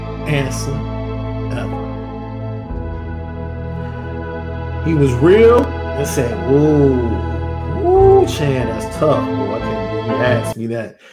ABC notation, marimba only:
X:1
M:4/4
L:1/8
Q:1/4=91
K:Am
V:1 name="Marimba" clef=bass
A,, A,, A, A, A,, A,, z A,, | E,, E,, E, E, E,, E,, E,, E,, | E,, E,, E, E, E,, E,, E,, E,, | A,, A,, A, A, A,, A,, A,, A,, |]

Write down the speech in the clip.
answer ever. He was real and said, Ooh, ooh, Chan, that's tough. Boy, I can't believe you asked me that.